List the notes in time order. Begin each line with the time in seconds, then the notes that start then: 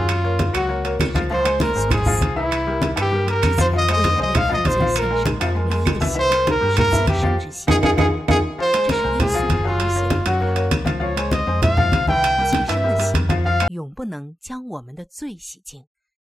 Already playing: F#2 F#3 F4 G#4 F5
0.09 high conga, high timbale, claves
0.24 A#3 A#4 C#5, high conga
0.39 high conga, high timbale
0.53 C#2 F#3 F#4 F#5, high conga, high timbale, claves
0.68 A#3 A#4 C#5, high conga
0.84 A#3 A#4 C#5, high conga, high timbale
1.00 C#2, high conga, high timbale, low timbale, claves
1.15 F3 F4 F5, high conga, high timbale
1.30 F3 F4 C5 F5, high conga
1.45 G#3 G#4 C5, high conga, high timbale, claves
1.60 A#4, high conga, high timbale
1.75 G#1 G#3 G#4 C5, high conga
1.91 G#4, high conga, low conga, high timbale, claves
2.06 F3 F4 F5, high conga, low conga
2.21 C2, high conga, high timbale
2.36 E3 E4 E5
2.51 high conga, high timbale, claves
2.67 G3 G4 A#4, high conga
2.82 high conga, high timbale
2.96 G2 E3 E4 E5, high conga, high timbale, claves
3.01 G4
3.12 G3 G4 A#4, high conga
3.27 G3 G4 A#4, high conga, high timbale
3.42 F2, high conga, high timbale, claves
3.58 F3 F4 C5 F5, high conga, high timbale
3.73 F3 F4 F5, high conga
3.77 D#5
3.89 G#3 G#4 C5 D#5, high conga, high timbale, claves
4.04 high conga, high timbale
4.18 C2 G#3 G#4 C5, high conga
4.22 D#5
4.34 F5, high conga, low conga, high timbale, claves
4.49 F3 F4 F5, high conga
4.53 D#5
4.64 A#1 C5, high conga, high timbale
4.80 F3 F4 F5, high conga
4.95 A#4, high conga, high timbale, claves
5.10 G#3 G#4 A#4, high conga
5.26 high conga, high timbale
5.40 F2 F3 F4 F5, high conga, high timbale, claves
5.55 G#3 G#4 A#4, high conga
5.70 G#3 G#4 A#4, high conga, high timbale
5.86 C2, high conga, high timbale, low timbale, claves
6.01 E3 E4 E5, high conga, high timbale
6.15 E3 E4 E5, high conga
6.19 C5
6.30 G3 G4 A#4, high conga, high timbale, claves
6.47 A#4, high conga, high timbale
6.61 G2 G3 G4 A#4, high conga
6.77 A#4, high conga, low conga, high timbale, claves
6.91 E3 E4 E5, high conga, low conga
7.07 F2 G4, high conga, high timbale
7.22 F3 F4 F5, high conga
7.67 F2 D#4 F4 G#4, high conga, high timbale, claves
7.83 F2 D#4 F4 G#4, high conga, high timbale, claves
7.97 F2 D#4 F4 G#4, high conga, high timbale, claves
8.28 F2 D#4 F4 G#4, high conga, high timbale, claves
8.58 F3 F4 C5 F5, high conga
8.74 G#3 G#4 C5, high conga, high timbale
8.89 A#4, high conga, high timbale
9.04 C2 G#3 G#4 C5, high conga
9.20 G#4, high conga, low conga, high timbale
9.34 F3 F4 F5, high conga
9.49 F#1, high conga, high timbale
9.64 F#3 F4 G#4 F5
9.80 high conga, high timbale
9.96 A#3 A#4 C#5, high conga
10.10 high conga, high timbale
10.26 F#2 F#3 F#4 F#5, high conga, high timbale
10.40 A#3 A#4 C#5, high conga
10.56 A#3 A#4 C#5, high conga, high timbale
10.71 C#2, high conga, high timbale
10.85 F3 F4 F5, high conga, high timbale
11.00 F3 F4 C#5 F5, high conga
11.16 G#3 G#4 C5, high conga, high timbale
11.31 D#5, high conga, high timbale
11.47 F2 G#3 G#4 C5, high conga
11.62 F5, high conga, low conga, high timbale
11.77 F3 F4 F5, high conga, low conga
11.92 C2, high conga, high timbale
12.07 E3 E4 E5 G5, high conga
12.23 high conga, high timbale
12.38 G3 G4 A#4, high conga
12.53 high conga, high timbale
12.68 G2 E3 E4 E5, high conga, high timbale
12.83 G3 G4 A#4, high conga
12.98 G3 G4 A#4, high conga, high timbale
13.14 F2, high conga, high timbale
13.29 F3 F4 F5, high conga, high timbale
13.45 F3 F4 F5, high conga
13.60 G#3 G#4 C5, high conga, high timbale, claves